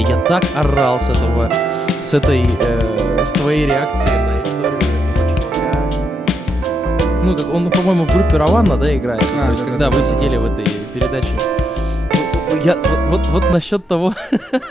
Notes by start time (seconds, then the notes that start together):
Already playing: E2 G3 B3 C4 E4 F4 G4 A4 C5 D5 E5
0.04 E4 C5, closed hi-hat
0.25 F4 D5
0.42 C2, finger snap, snare, closed hi-hat
0.63 C2, kick
0.77 A4 F5, closed hi-hat
1.01 C2
1.14 D2 E3 F3 C4, kick, closed hi-hat
1.50 G4 E5, snare, closed hi-hat
1.88 finger snap, snare, closed hi-hat
2.23 F2 F4 D5, kick, closed hi-hat
2.45 kick, snare
2.60 G1 F3 A3 B3 E4 F4 D5, closed hi-hat
2.81 F1, kick
2.96 F1 D4 B4, closed hi-hat
3.18 F4 D5
3.35 G1, finger snap, snare, closed hi-hat
3.57 G1
3.69 A4 F5, closed hi-hat
3.93 B1
4.00 D#5
4.06 C2 G4 E5, kick, closed hi-hat
4.43 D3 D4 B4, snare, closed hi-hat
4.64 F4 D5
4.81 D2, finger snap, snare, closed hi-hat
5.15 E2 E4 C5, kick, closed hi-hat
5.37 kick, snare
5.52 G1 E3 B3 C4 D4 A4, closed hi-hat
5.73 G1, kick
5.91 closed hi-hat
6.28 B1, finger snap, snare, closed hi-hat
6.48 B1, kick
6.62 E4 C5, closed hi-hat
6.83 A1 E4 C5
6.99 B1 F3 A3 D4 B4, kick, closed hi-hat
7.38 closed hi-hat
7.72 F4 D5, finger snap, snare, closed hi-hat
8.08 D2 G#4 E5, kick, closed hi-hat
8.30 kick
8.46 E2 G#3 B3 D4, closed hi-hat
8.66 B1, kick
8.84 closed hi-hat
9.18 D2 D4 A4, finger snap, snare, closed hi-hat
9.41 D2
9.57 closed hi-hat
9.78 G#1
9.92 A1 G3 A3 C4 D4 E4 C5, kick, closed hi-hat
10.30 closed hi-hat
10.66 finger snap, snare, closed hi-hat
11.01 B1 F4 D5, kick, closed hi-hat
11.23 B1, kick, snare
11.37 E4 C5, closed hi-hat
11.59 kick
11.76 A1, closed hi-hat
12.11 C4 A4, finger snap, snare, closed hi-hat
12.34 kick
12.47 D4 B4, closed hi-hat
12.84 C2 A#3 C#4 E4 C#5, kick, closed hi-hat
13.24 closed hi-hat
13.42 E4 C5